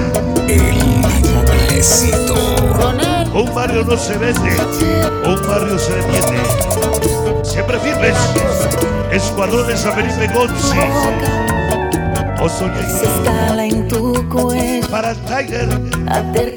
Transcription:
0.00 A#1
0.26 A#3 D4 F4 A#4
0.46 F2
0.75 A#3 D4 F4 A#4
0.96 A#1
1.20 A#3 D4 F4 A4 A#4
1.40 A#3 D4 F4 A#4
1.60 G1
1.86 A#3 D4 G4 A#4
2.07 D2 A4
2.33 A#3 D4 G4 A4 A#4
2.55 G1 G4
2.78 A#3 D4 G4 A#4
2.99 A#3 D4 G4 A#4
3.18 A#1
3.46 A#3 D4 F4 A#4
3.66 F2
3.91 A#3 D4 F4 A#4
4.14 A#1
4.37 A#3 D4 F4 G4 A#4
4.58 A#3 D4 F4 A4 A#4
4.79 G1
5.04 A#3 D4 G4 A#4
5.27 D2 G4
5.50 A#3 D4 G4 A#4
5.55 A4
5.75 G1 A#4
5.97 A#3 D4 G4 A#4
6.16 A#3 D4 G4 A#4
6.38 G1
6.61 A#3 D4 G4 A#4
6.84 D2
7.11 A#3 D4 G4 A#4
7.31 G1
7.56 A#3 D4 G4 A#4 D5
7.74 A#3 D4 G4 A#4 E5
7.95 G1
8.21 A#3 D4 G4 A#4
8.43 D2 D5
8.65 A#3 D4 G4 A#4
8.71 E5
8.90 G1 D5
9.13 A#3 D4 G4 A#4
9.34 A#3 D4 G4 A#4
9.53 A#1 F5
9.80 A#3 D4 F4 A#4 E5
9.93 G5
10.02 F2 A5
10.28 A#3 D4 F4 A#4 G5
10.48 A#1 F5
10.72 A#3 D4 F4 A#4 A5
10.86 C#6
10.91 A#3 D4 F4 A#4 A#5
11.10 G1 A5
11.16 A#5
11.22 A5
11.36 A#3 D4 G4 A#4 A#5
11.57 D2 A5
11.82 A#3 D4 G4 A#4 G5
11.90 A5
11.95 G5
12.05 G1
12.26 A#3 D4 G4 A#4 E5
12.46 A#3 D4 G4 A#4
12.67 A#1 F5
12.92 A#3 D4 F4 A#4 D5
12.99 D5 E5
13.15 F2
13.39 A#3 D4 F4 A#4

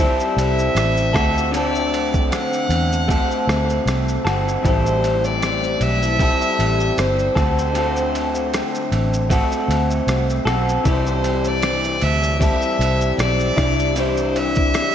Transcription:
Already playing: G3
0.00 C4 E4 A4 C5
0.20 shaker
0.37 C2 E5, ride, shaker
0.59 shaker
0.75 A1, cross-stick, ride, shaker
0.97 shaker
1.13 D2 C4 F#4 A4, kick, cross-stick, ride, shaker
1.38 shaker
1.52 D3 A3 C4 D5, ride, shaker
1.56 F#4 A4
1.75 shaker
1.94 ride, shaker
2.14 kick, shaker
2.31 F#5, cross-stick, ride, shaker
2.53 shaker
2.69 E2, ride, shaker
2.92 shaker
3.08 A3 C4 F#4 A4, kick, ride, shaker
3.31 shaker
3.47 D2, cross-stick, ride, shaker
3.70 shaker
3.86 C2, cross-stick, ride, shaker
4.08 shaker
4.25 G1 C4 F#4 A4, cross-stick, ride, shaker
4.48 shaker
4.62 A1 A2 E3 G3 C4 E4 C5, kick, ride, shaker
4.67 A4
4.86 shaker
5.04 ride, shaker
5.24 D5, shaker
5.42 cross-stick, ride, shaker
5.63 shaker
5.81 B1 E5, ride, shaker
6.03 shaker
6.19 G3 C4 E4 A4, kick, ride, shaker
6.41 shaker
6.59 A1, ride, shaker
6.80 shaker
6.98 G1 C5, cross-stick, ride, shaker
7.19 shaker
7.35 D2 C4 F#4 A4 C5, kick, cross-stick, ride, shaker
7.59 shaker
7.73 D3 A3 C4, ride, shaker
7.77 F#4 A4
7.96 shaker
8.15 ride, shaker
8.35 shaker
8.54 cross-stick, ride, shaker
8.75 shaker
8.92 A1, ride, shaker
9.14 shaker
9.30 A3 C4 F#4 A4, kick, ride, shaker
9.52 shaker
9.68 D2, ride, shaker
9.90 shaker
10.07 C2, cross-stick, ride, shaker
10.30 shaker
10.45 B1 C4 F#4 A4, cross-stick, ride, shaker
10.69 shaker
10.84 C2 C3 E3 G3 C4 C5, kick, ride, shaker
10.88 E4 A4
11.07 shaker
11.24 ride, shaker
11.44 D5, shaker
11.63 cross-stick, ride, shaker
11.84 shaker
12.01 D2 E5, ride, shaker
12.23 shaker
12.39 G3 C4 E4 A4 E5, kick, ride, shaker
12.62 shaker
12.79 C2, ride, shaker
13.01 shaker
13.18 B1 D5, cross-stick, ride, shaker
13.40 shaker
13.56 C2 G3 D4 E4, kick, cross-stick, ride, shaker
13.79 shaker
13.94 C3 E3 G3 D4, ride, shaker
13.99 E4 C5
14.17 shaker
14.36 E5, ride, shaker
14.55 kick, shaker
14.74 cross-stick, ride, shaker

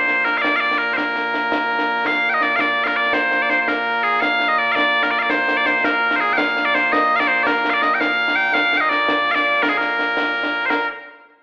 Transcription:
Already playing: A#2 A#3 C5
0.08 snare
0.25 A#4, snare
0.38 D5 F5
0.44 concert bass drum, snare
0.56 F5
0.60 D5, snare
0.71 snare
0.78 A#4
0.94 A#4 C5
0.98 concert bass drum, snare
1.16 snare
1.34 snare
1.52 concert bass drum, snare
1.70 snare
1.79 snare
1.97 snare
2.05 F5, concert bass drum, snare
2.30 G5
2.34 D#5
2.41 D5, snare
2.56 F5, concert bass drum, snare
2.60 D5
2.84 A#4 F5, snare
2.97 D5
3.04 snare
3.13 C5, concert bass drum, snare
3.31 snare
3.42 D5
3.50 C5, snare
3.60 C5
3.68 A#4, concert bass drum, snare
4.03 G#4
4.13 snare
4.21 F5, concert bass drum, snare
4.40 snare
4.48 D#5
4.58 D5
4.72 D5 F5
4.76 concert bass drum, snare
5.03 A#4, snare
5.11 D5
5.19 D5 F5, snare
5.30 C5, concert bass drum, snare
5.48 snare
5.57 D5
5.66 C5, snare
5.84 A#4, concert bass drum, snare
6.11 snare
6.16 C5
6.20 G#4
6.29 G5, snare
6.38 F5, concert bass drum, snare
6.57 snare
6.65 D5
6.75 C5, snare
6.92 D#5, concert bass drum, snare
7.16 D5 F5
7.20 snare
7.28 C5
7.38 snare
7.43 A#4 D5, concert bass drum, snare
7.65 snare
7.70 D5 F5
7.82 D#5, snare
7.94 G5
8.01 F5, concert bass drum, snare
8.28 snare
8.36 G5
8.46 snare
8.54 F5, concert bass drum, snare
8.73 snare
8.77 D#5 G5
8.89 D5, snare
9.08 concert bass drum, snare
9.27 snare
9.31 D5 F5
9.36 snare
9.54 snare
9.63 A#4, concert bass drum, snare
9.69 G#4
9.77 A#4, snare
9.99 snare
10.17 concert bass drum, snare
10.35 snare
10.43 snare
10.61 snare
10.66 C5
10.70 A#4, snare

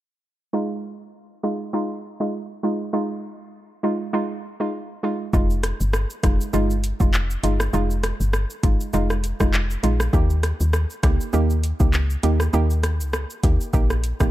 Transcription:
0.53 G#3 D#4 F4
1.43 G#3 D#4 F4
1.73 G#3 D#4 F4
2.20 G#3 D#4 F4
2.63 G#3 D#4 F4
2.93 G#3 D#4 F4
3.83 G#3 D#4 F4
4.13 G#3 D#4 F4
4.60 G#3 D#4 F4
5.03 G#3 D#4 F4
5.33 F1 G#3 D#4 F4, kick, shaker
5.50 shaker
5.63 cross-stick, closed hi-hat, shaker
5.81 G1, shaker
5.93 cross-stick, shaker
6.10 shaker
6.23 F1 G#3 D#4 F4, kick, cross-stick, closed hi-hat, shaker
6.41 shaker
6.53 G1 G#3 D#4 F4, shaker
6.70 shaker
6.84 closed hi-hat, shaker
7.00 F1 G#3 D#4 F4, kick, shaker
7.13 clap, shaker
7.30 shaker
7.43 G1 G#3 D#4 F4, closed hi-hat, shaker
7.60 cross-stick, shaker
7.73 F1 G#3 D#4 F4, shaker
7.90 shaker
8.04 cross-stick, closed hi-hat, shaker
8.20 G1, shaker
8.33 cross-stick, shaker
8.50 shaker
8.63 G#1 G#3 D#4 F4, kick, closed hi-hat, shaker
8.81 shaker
8.93 F1 G#3 D#4 F4, shaker
9.10 cross-stick, shaker
9.24 closed hi-hat, shaker
9.40 F1 G#3 D#4 F4, kick, cross-stick, shaker
9.53 clap, shaker
9.70 shaker
9.83 A#1 G#3 D#4 F4, closed hi-hat, shaker
10.00 cross-stick, shaker
10.13 D#2 A#3 D#4 G4, kick, shaker
10.30 shaker
10.43 cross-stick, closed hi-hat, shaker
10.60 D#2, shaker
10.73 cross-stick, shaker
10.90 shaker
11.03 C#2 A#3 D#4 G4, kick, cross-stick, closed hi-hat, shaker
11.21 shaker
11.33 D#2 A#3 D#4 G4, shaker
11.50 shaker
11.64 closed hi-hat, shaker
11.80 C#2 A#3 D#4 G4, kick, shaker
11.93 clap, shaker
12.10 shaker
12.23 D#2 A#3 D#4 G4, closed hi-hat, shaker
12.40 cross-stick, shaker
12.53 D#2 A#3 D#4 G4, shaker
12.70 shaker
12.83 cross-stick, closed hi-hat, shaker
13.00 C#2, shaker
13.13 cross-stick, shaker
13.30 shaker
13.43 D#2 A#3 D#4 G4, kick, closed hi-hat, shaker
13.61 shaker
13.73 A#1 A#3 D#4 G4, kick, shaker
13.90 cross-stick, shaker
14.04 closed hi-hat, shaker
14.20 A#1 A#3 D#4 G4, kick, cross-stick, shaker

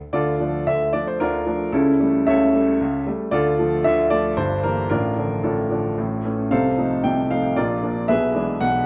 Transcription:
0.13 D2 D3 F4 A4 D5
0.40 F3 A3 D4
0.67 D2 D3 E5
0.93 F3 A3 D4 D5
1.07 C5
1.20 D2 D3 D4 F4 A#4
1.46 F3 A3 D4
1.72 C#2 C#3 C#4 E4 A4
2.00 G3 A3
2.27 C#2 C#3 A4 C#5 E5
2.54 G3 A3
2.80 C#2 C#3
3.07 G3 A3
3.31 D2 D3 F4 A4 D5
3.59 F3 A3
3.84 D2 D3 E5
4.10 F3 A3 D5
4.37 G1 G2 C5
4.63 E3 G3 A#3 A#4
4.90 A1 A2 D4 F4 A#4
5.17 D3 F3 D4
5.43 A1 A2 D4 F4 A4
5.71 D3 F3 D4
5.98 A1 A2
6.25 E3 A3 C#4
6.51 C2 C3 A4 C5 F5
6.78 F3 A3 D#4
7.04 C2 C3 G5
7.31 F3 A3 D#4 F5
7.56 A#1 A#2 F4 A#4 D5
7.83 F3 A#3 D4
8.08 B1 B2 G#4 B4 E5
8.34 E3 G#3 D4
8.61 B1 B2 F#5

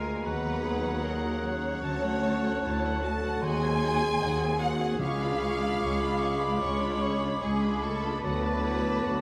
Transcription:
Already playing: D2 D3 G#3 A#3 F4 A#4 F5 G#5 A#5
0.05 A#3 G#4
0.24 D#2 D#3 F#3 B3 F#4 B4 F#5
0.45 F#3 A#3
0.63 D#4 F#4 G#4
0.83 F#3 F#4
1.02 F#3 A#3 D#4 A#4 F#5
1.21 A#3 F#4
1.41 F#3 C#4 C#5
1.62 A#3
1.82 D2 D3 F#3 F#4 A5
2.03 F#3 A3 A4 F#5
2.23 F#3 F#4 A5
2.43 A3 A4 F#5
2.62 D2 F#3 E4 F#4 F#5 A5
2.82 A3 A4 F#5
3.02 F#3 F#4 A4 A5
3.21 A3 A4 F#5
3.40 D#2 D#3 D#4 F#4 G#4 F#5 G#5 C6
3.45 G#5
3.59 G#3 C4 G#4
3.64 G#5
3.78 D#4 F#4
3.84 F#5
3.99 C4 G#4 G#5
4.18 D#2 D#4 F#4 G#4 F#5
4.23 F#5
4.38 C4 G#4
4.42 G#5
4.58 D#4 F#4 G#4 F#5
4.63 F#5
4.78 C4 G#4 C5 G#5
4.99 C#2 C#3 G#3 C#4 F4 G#4 F5 B5 C#6 D6
5.19 D4 F4 B5
5.39 C#4 D4 G#4 C#6
5.60 D4 F4 G#4 B5
5.80 C#2 C#4 G#4 D5 C#6
6.00 D4 F4 B5
6.20 C#4 G#4 C#6
6.40 D4 F4 B4 B5
6.59 C#2 C#4 F4 G#4 C#5 C#6
6.80 G#3 D4 F4 B5
6.99 C#4 D4 G#4 C#6
7.20 D4 F4 G#4 B5
7.39 C#2 G#3 G#4 C#6
7.43 C#4
7.60 D4 F4 B5
7.81 A3 C#4 G#4 A4 C#6
8.02 D4 F4 B4 B5
8.20 D2 D3 F#3 A3 B3 F#4 B4 D6
8.24 F#5 A5
8.43 D4 A4 A5
8.63 A3 E4 F#4 F#5
8.83 D4 A4 A5
9.03 D2 A3 F#4 F#5

